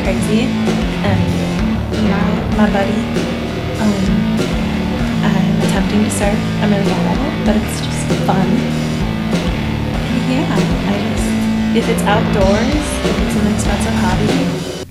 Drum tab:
CC |----------------|----------------|----------------|----------------|
HH |o---o---o-------|o---o---o---o---|o---o---o---o---|o---o---o---o---|
SD |----o--o----o---|----o-o-----o---|----o-------o---|----o-oo----o---|
T1 |-------------o--|----------------|----------------|----------------|
T2 |--------------o-|----------------|----------------|----------------|
FT |---------------o|----------------|----------------|----------------|
BD |o----o----o-----|oo--------o--o--|o----o--o-----o-|o---------o--o--|

CC |----------------|x---------------|
HH |o---o---o-------|--o-o-o-o-o-o-o-|
SD |----o-------o---|----o-------o---|
T1 |-------------o--|----------------|
T2 |--------------o-|----------------|
FT |---------------o|----------------|
BD |o----o--o-------|o-o--o--o--o----|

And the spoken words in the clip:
crazy, and my my buddy. Um, I'm attempting to surf. I'm really bad at it, but it's just fun. And yeah, I just if it's outdoors, if it's an expensive hobby,